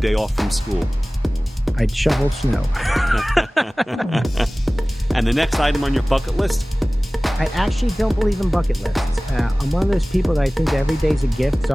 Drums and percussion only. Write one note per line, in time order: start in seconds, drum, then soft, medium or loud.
0.07 closed hi-hat medium
0.18 open hi-hat loud
0.28 closed hi-hat medium
0.39 kick loud
0.39 clap loud
0.39 closed hi-hat medium
0.50 closed hi-hat medium
0.61 open hi-hat loud
0.71 closed hi-hat medium
0.82 kick loud
0.82 closed hi-hat medium
0.93 closed hi-hat medium
1.03 open hi-hat loud
1.14 closed hi-hat medium
1.25 kick loud
1.25 closed hi-hat medium
1.36 closed hi-hat medium
1.46 open hi-hat loud
1.57 closed hi-hat medium
1.68 kick loud
1.68 closed hi-hat medium
1.78 closed hi-hat medium
1.89 open hi-hat loud
2.00 open hi-hat medium
2.10 kick loud
2.10 clap loud
2.10 closed hi-hat medium
2.21 closed hi-hat medium
2.32 open hi-hat loud
2.43 closed hi-hat medium
2.53 kick loud
2.53 closed hi-hat medium
2.64 closed hi-hat medium
2.75 open hi-hat loud
2.85 closed hi-hat medium
2.96 kick loud
2.96 closed hi-hat medium
3.07 closed hi-hat medium
3.18 open hi-hat loud
3.28 closed hi-hat medium
3.93 high tom medium
4.03 mid tom medium
4.14 mid tom medium
4.25 kick loud
4.25 closed hi-hat medium
4.25 crash loud
4.36 closed hi-hat medium
4.46 open hi-hat loud
4.46 ride medium
4.57 closed hi-hat medium
4.68 kick loud
4.68 closed hi-hat medium
4.79 cross-stick medium
4.79 closed hi-hat medium
4.89 open hi-hat loud
4.89 ride medium
5.00 closed hi-hat medium
5.11 kick loud
5.11 closed hi-hat medium
5.21 closed hi-hat medium
5.32 open hi-hat loud
5.32 ride medium
5.43 cross-stick medium
5.43 closed hi-hat medium
5.53 kick loud
5.53 clap loud
5.53 closed hi-hat medium
5.64 closed hi-hat medium
5.75 cross-stick medium
5.75 open hi-hat loud
5.75 ride medium
5.86 closed hi-hat medium
5.96 kick loud
5.96 closed hi-hat medium
6.07 closed hi-hat medium
6.18 open hi-hat loud
6.18 ride medium
6.28 closed hi-hat medium
6.39 kick loud
6.39 closed hi-hat medium
6.50 cross-stick medium
6.50 open hi-hat medium
6.61 open hi-hat loud
6.61 ride medium
6.71 closed hi-hat medium
6.82 kick loud
6.82 closed hi-hat medium
6.93 closed hi-hat medium
7.03 open hi-hat loud
7.03 ride medium
7.14 cross-stick medium
7.14 closed hi-hat medium
7.25 kick loud
7.25 clap loud
7.25 closed hi-hat medium
7.36 closed hi-hat medium
7.46 cross-stick medium
7.46 open hi-hat loud
7.46 ride medium
7.57 closed hi-hat medium
7.68 kick loud
7.68 closed hi-hat medium
7.78 closed hi-hat medium
7.89 open hi-hat loud
7.89 ride medium
8.00 closed hi-hat medium
8.10 kick loud
8.10 closed hi-hat medium
8.21 cross-stick medium
8.21 closed hi-hat medium
8.32 open hi-hat loud
8.32 ride medium
8.43 closed hi-hat medium
8.53 kick loud
8.53 closed hi-hat medium
8.64 closed hi-hat medium
8.75 open hi-hat loud
8.75 ride medium
8.86 cross-stick medium
8.86 closed hi-hat medium
8.96 kick loud
8.96 clap loud
8.96 closed hi-hat medium
9.07 closed hi-hat medium
9.18 cross-stick medium
9.18 open hi-hat loud
9.18 ride medium
9.28 closed hi-hat medium
9.39 kick loud
9.39 closed hi-hat medium
9.50 closed hi-hat medium
9.60 open hi-hat loud
9.60 ride medium
9.71 closed hi-hat medium
9.82 kick loud
9.82 closed hi-hat medium
9.93 cross-stick medium
9.93 open hi-hat medium
10.03 open hi-hat loud
10.03 ride medium
10.14 closed hi-hat medium
10.25 kick loud
10.25 closed hi-hat medium
10.35 closed hi-hat medium
10.46 open hi-hat loud
10.46 ride medium
10.57 cross-stick medium
10.57 closed hi-hat medium
10.68 kick loud
10.68 clap loud
10.68 closed hi-hat medium
10.78 closed hi-hat medium
10.89 cross-stick loud
10.89 open hi-hat loud
10.89 ride medium
11.00 closed hi-hat medium
11.10 kick loud
11.10 closed hi-hat medium
11.21 closed hi-hat medium
11.32 open hi-hat loud
11.32 ride medium
11.43 closed hi-hat medium
11.53 kick loud
11.53 closed hi-hat medium
11.64 cross-stick medium
11.64 closed hi-hat medium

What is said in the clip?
day off from school? I'd shovel snow. and the next item on your bucket list? I actually don't believe in bucket lists. Uh, I'm one of those people that I think that every day is a gift, so